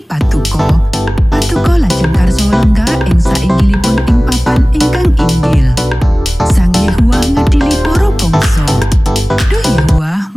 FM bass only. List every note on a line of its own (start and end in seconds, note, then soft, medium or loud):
0.21 0.56 G1 medium
0.59 0.91 G1 medium
0.93 1.29 G1 loud
1.32 1.53 G1 medium
1.56 1.88 G1 medium
1.90 2.12 C2 loud
2.14 2.50 C2 medium
2.53 2.85 C2 medium
2.87 3.22 C2 loud
3.25 3.47 C2 medium
3.49 3.82 C2 medium
3.84 4.06 C2 medium
4.08 4.43 B1 medium
4.46 4.78 B1 medium
4.81 5.16 B1 medium
5.19 5.40 B1 loud
5.43 5.75 B1 medium
5.77 6.00 B1 loud
6.02 6.37 D#1 medium
6.40 6.72 D#1 medium
6.74 7.10 D#1 loud
7.12 7.34 D#1 loud
7.37 7.58 D#1 medium
7.61 7.93 D#1 medium
7.95 8.31 G1 medium
8.33 8.66 G1 medium
8.68 9.03 G1 medium
9.06 9.27 G1 loud
9.30 9.62 G1 medium
9.64 9.87 C2 loud
9.89 9.98 C2 medium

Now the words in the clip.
patuko. Patuko lajeng karsawa lenggah ing sainggilipun ing papan ingkang inggil. Sang Yehuwa ngadili para bangsa. Duh Yehuwa,